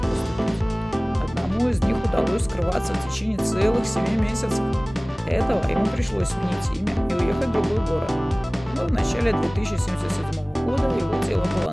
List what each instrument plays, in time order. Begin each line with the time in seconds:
0.03 picked electric bass A1, transistor combo organ A3, tine electric piano A3 C4 E4 G4, kick, closed hi-hat, crash, sub drop
0.16 snare
0.25 transistor combo organ A3, closed hi-hat
0.38 tine electric piano A3 C4 E4 G4, snare
0.48 snare, closed hi-hat
0.60 transistor combo organ A3, kick
0.70 closed hi-hat
0.93 picked electric bass E1, transistor combo organ G3, tine electric piano A3 C4 E4 G4, closed hi-hat
1.15 transistor combo organ C4, kick, closed hi-hat
1.28 transistor combo organ A4, closed hi-hat
1.37 snare, closed hi-hat
1.50 transistor combo organ D4, snare
1.60 transistor combo organ A4, closed hi-hat
1.73 kick
1.82 transistor combo organ G3, tine electric piano A3 C4 E4 G4, kick, closed hi-hat
1.95 snare
2.04 picked electric bass C2, kick, closed hi-hat
2.17 tine electric piano A3 C4 E4 G4
2.27 transistor combo organ E4, snare, closed hi-hat
2.40 kick
2.49 transistor combo organ A4, closed hi-hat
2.62 transistor combo organ E4, kick
2.72 transistor combo organ G3, closed hi-hat
2.85 snare
2.94 snare, closed hi-hat
3.07 transistor combo organ C4
3.17 closed hi-hat
3.38 picked electric bass A1, tine electric piano A3 C4 E4 G4, closed hi-hat
3.52 transistor combo organ E4
3.61 tine electric piano A3 C4 E4 G4, transistor combo organ A3, kick, closed hi-hat
3.74 snare
3.84 picked electric bass C2, transistor combo organ A3, closed hi-hat
3.96 tine electric piano A3 C4 E4 G4, snare
4.06 snare, closed hi-hat
4.19 transistor combo organ A3, kick
4.29 closed hi-hat
4.51 transistor combo organ G3, tine electric piano A3 C4 E4 G4, closed hi-hat
4.73 transistor combo organ C4, kick, closed hi-hat
4.86 transistor combo organ A4, closed hi-hat
4.96 snare, closed hi-hat
5.09 transistor combo organ D4, snare
5.18 picked electric bass A1, transistor combo organ A4, closed hi-hat
5.31 kick
5.40 transistor combo organ G3, tine electric piano A3 C4 E4 G4, kick, closed hi-hat
5.53 snare
5.63 picked electric bass C2, kick, closed hi-hat
5.76 tine electric piano A3 C4 E4 G4
5.85 transistor combo organ E4, snare, closed hi-hat
5.98 kick
6.08 transistor combo organ A4, closed hi-hat
6.20 transistor combo organ E4, kick
6.30 picked electric bass A1, transistor combo organ G3, closed hi-hat
6.43 snare
6.52 picked electric bass G1, snare, closed hi-hat
6.65 picked electric bass E1, transistor combo organ C4, kick
6.75 closed hi-hat
6.87 snare, closed hi-hat
6.97 tine electric piano A3 C4 E4 G4, kick
7.10 transistor combo organ E4, closed hi-hat
7.19 picked electric bass E1, transistor combo organ E3, tine electric piano B3 D4 E4 G4, kick, closed hi-hat
7.32 snare
7.42 transistor combo organ E3, closed hi-hat
7.54 tine electric piano B3 D4 E4 G4, snare
7.64 snare, closed hi-hat
7.77 transistor combo organ E3, kick
7.86 closed hi-hat
8.09 picked electric bass B1, transistor combo organ D3, tine electric piano B3 D4 E4 G4, closed hi-hat
8.31 transistor combo organ G3, kick, closed hi-hat
8.44 transistor combo organ E4, closed hi-hat
8.54 snare, closed hi-hat
8.66 transistor combo organ A3, snare
8.76 transistor combo organ E4, closed hi-hat
8.89 kick
8.98 transistor combo organ D3, tine electric piano B3 D4 E4 G4, kick, closed hi-hat
9.11 snare
9.21 picked electric bass G1, kick, closed hi-hat
9.33 tine electric piano B3 D4 E4 G4
9.43 transistor combo organ B3, snare, closed hi-hat
9.56 kick
9.65 transistor combo organ E4, closed hi-hat
9.78 transistor combo organ B3, kick
9.88 transistor combo organ D3, closed hi-hat
10.01 snare
10.10 snare, closed hi-hat
10.23 transistor combo organ G3
10.33 closed hi-hat
10.55 picked electric bass E1, tine electric piano B3 D4 E4 G4, closed hi-hat
10.68 transistor combo organ B3
10.78 transistor combo organ E3, tine electric piano B3 D4 E4 G4, kick, closed hi-hat
10.90 snare
11.00 picked electric bass G1, transistor combo organ E3, closed hi-hat
11.12 tine electric piano B3 D4 E4 G4, snare
11.22 snare, closed hi-hat
11.35 transistor combo organ E3, kick
11.44 snare, closed hi-hat
11.51 snare, closed hi-hat
11.57 snare, closed hi-hat
11.62 snare, closed hi-hat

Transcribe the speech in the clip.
поступить. Одному из них удалось скрываться в течение целых семи месяцев. Для этого ему пришлось сменить имя и уехать в другой город. Но в начале 2077 года его тело было